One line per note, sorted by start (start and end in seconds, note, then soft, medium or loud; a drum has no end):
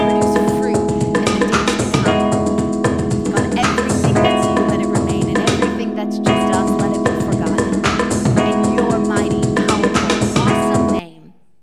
0.00 0.18 C#2 loud
0.00 2.01 G#3 medium
0.00 2.02 B3 medium
0.00 2.02 D#4 medium
0.00 2.02 E4 medium
0.00 2.03 G#4 medium
0.09 shaker medium
0.21 0.67 C#2 loud
0.21 shaker loud
0.36 cross-stick loud
0.36 low bongo medium
0.36 shaker medium
0.48 kick medium
0.48 high bongo medium
0.48 shaker medium
0.62 shaker medium
0.74 1.10 C#2 loud
0.74 high bongo medium
0.74 shaker medium
0.89 kick loud
0.89 shaker medium
1.01 kick loud
1.01 low conga medium
1.01 shaker medium
1.15 cross-stick loud
1.15 low bongo medium
1.15 shaker medium
1.27 1.50 B1 medium
1.27 snare medium
1.27 shaker loud
1.41 cross-stick loud
1.41 low bongo medium
1.41 shaker medium
1.53 1.76 B1 medium
1.53 kick medium
1.53 clap loud
1.53 high bongo medium
1.53 shaker medium
1.68 cross-stick loud
1.68 snare medium
1.68 shaker medium
1.79 1.92 C#2 loud
1.79 open hi-hat medium
1.79 low conga medium
1.79 shaker loud
1.94 2.04 B1 loud
1.94 snare medium
1.94 mid tom loud
1.94 high bongo medium
1.94 shaker medium
2.05 2.29 E2 loud
2.05 4.12 G#3 medium
2.05 4.12 B3 medium
2.05 4.12 D#4 medium
2.05 4.13 E4 medium
2.05 4.13 F#4 medium
2.05 kick loud
2.05 low conga medium
2.05 shaker medium
2.20 shaker medium
2.32 2.78 E2 loud
2.32 shaker loud
2.46 low bongo medium
2.46 shaker medium
2.58 kick medium
2.58 high bongo medium
2.58 shaker medium
2.73 shaker medium
2.84 3.20 E2 loud
2.84 cross-stick loud
2.84 high bongo medium
2.84 shaker medium
2.99 kick loud
2.99 shaker medium
3.11 kick loud
3.11 low conga medium
3.11 shaker medium
3.25 low bongo medium
3.25 shaker medium
3.37 3.60 D#2 medium
3.37 cross-stick medium
3.37 shaker loud
3.52 low bongo medium
3.52 shaker medium
3.63 3.87 D#2 loud
3.63 kick medium
3.63 clap medium
3.63 high bongo medium
3.63 shaker medium
3.78 cross-stick loud
3.78 shaker medium
3.89 4.02 E2 medium
3.89 open hi-hat medium
3.89 low conga medium
3.89 shaker loud
4.04 4.15 D#2 loud
4.04 mid tom loud
4.04 high bongo medium
4.04 shaker medium
4.15 4.39 E2 loud
4.15 6.22 G#3 medium
4.15 6.23 B3 medium
4.15 6.23 D#4 medium
4.15 6.23 E4 medium
4.15 4.24 F4 medium
4.15 kick loud
4.15 low conga medium
4.15 shaker medium
4.25 6.27 F#4 medium
4.30 shaker medium
4.42 4.88 E2 medium
4.42 shaker loud
4.57 cross-stick loud
4.57 low bongo medium
4.57 shaker medium
4.68 kick medium
4.68 high bongo medium
4.68 shaker medium
4.83 shaker medium
4.95 5.31 E2 loud
4.95 high bongo soft
4.95 shaker loud
5.09 kick loud
5.09 shaker medium
5.21 kick loud
5.21 low conga medium
5.21 shaker medium
5.35 cross-stick loud
5.35 low bongo medium
5.35 shaker medium
5.47 5.71 D#2 loud
5.47 snare medium
5.47 shaker loud
5.62 cross-stick loud
5.62 low bongo medium
5.62 shaker medium
6.26 6.50 C#2 loud
6.26 8.33 G#3 medium
6.26 8.33 B3 medium
6.26 8.34 D#4 medium
6.26 8.34 E4 medium
6.26 8.34 F#4 medium
6.26 kick loud
6.26 low conga medium
6.26 shaker medium
6.41 shaker medium
6.53 6.99 C#2 loud
6.53 shaker loud
6.67 low bongo medium
6.67 shaker medium
6.79 kick medium
6.79 high bongo medium
6.79 shaker medium
6.94 shaker medium
7.05 7.41 C#2 loud
7.05 cross-stick loud
7.05 high bongo medium
7.05 shaker loud
7.20 kick loud
7.20 shaker medium
7.32 kick loud
7.32 low conga medium
7.32 shaker medium
7.46 low bongo medium
7.46 shaker medium
7.58 7.81 B1 medium
7.58 cross-stick medium
7.58 shaker loud
7.72 low bongo medium
7.72 shaker medium
7.84 8.08 B1 medium
7.84 kick loud
7.84 clap medium
7.84 high bongo medium
7.84 shaker medium
7.99 cross-stick loud
7.99 shaker medium
8.10 8.24 C#2 medium
8.10 open hi-hat medium
8.10 low conga medium
8.10 shaker loud
8.25 8.36 B1 loud
8.25 mid tom loud
8.25 high bongo soft
8.25 shaker medium
8.36 8.60 C#2 loud
8.36 10.43 G#3 medium
8.36 10.44 B3 medium
8.36 10.44 D#4 medium
8.36 10.44 E4 medium
8.36 10.45 F#4 medium
8.36 kick loud
8.36 low conga medium
8.36 shaker medium
8.52 shaker medium
8.64 9.10 C#2 loud
8.64 shaker loud
8.78 cross-stick loud
8.78 low bongo medium
8.78 shaker medium
8.90 kick medium
8.90 high bongo medium
8.90 shaker medium
9.04 shaker medium
9.16 9.52 C#2 loud
9.16 high bongo medium
9.16 shaker loud
9.31 kick loud
9.31 shaker medium
9.43 kick loud
9.43 low conga medium
9.43 shaker medium
9.57 cross-stick loud
9.57 low bongo medium
9.57 shaker medium
9.69 9.92 B1 medium
9.69 snare medium
9.69 shaker loud
9.83 cross-stick loud
9.83 low bongo medium
9.83 shaker medium
9.95 10.18 B1 loud
9.95 kick loud
9.95 clap loud
9.95 high bongo medium
9.95 shaker medium
10.10 cross-stick loud
10.10 snare medium
10.10 shaker medium
10.21 10.34 C#2 medium
10.21 open hi-hat medium
10.21 low conga medium
10.21 shaker medium
10.36 10.49 B1 medium
10.36 snare medium
10.36 mid tom loud
10.36 high bongo medium
10.36 shaker medium
10.47 10.71 E2 loud
10.47 10.99 G#3 medium
10.47 10.99 B3 medium
10.47 10.99 D#4 medium
10.47 10.99 E4 medium
10.47 10.99 F#4 medium
10.47 kick loud
10.47 low conga medium
10.47 shaker medium
10.62 shaker medium
10.74 10.99 E2 loud
10.74 shaker loud
10.89 low bongo medium
10.89 shaker medium